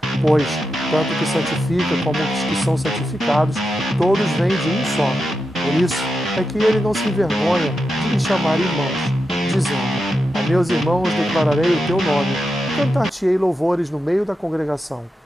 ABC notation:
X:1
M:4/4
L:1/16
Q:1/4=128
K:Cm
V:1 name="Distorted electric guitar" clef=bass
C,, C,, C,, E,,2 C,, C,,3 _D,,3 E,, C,,2 F,,- | F,, C,, C,,3 G,, C,,2 A,, C,,2 B,, C,,2 A,,2 | C,, C,, C,, E,,2 C,, C,,3 _D,,3 E,, C,,2 F,,- | F,, C,, C,,3 G,, C,,2 A,, C,,2 B,, C,,2 A,,2 |
C,, C,, C,, E,,2 C,, C,,3 _D,,3 E,, C,,2 F,,- | F,, C,, C,,3 G,, C,,2 A,, C,,2 B,, C,,2 A,,2 | C,, C,, C,, E,,2 C,, C,,3 _D,,3 E,, C,,2 F,, |]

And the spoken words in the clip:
Pois, tanto que santifica como os que são santificados, todos vêm de um só. Por isso é que ele não se envergonha de lhe chamar irmãos, dizendo: A meus irmãos declararei o teu nome, cantar-te-ei louvores no meio da congregação.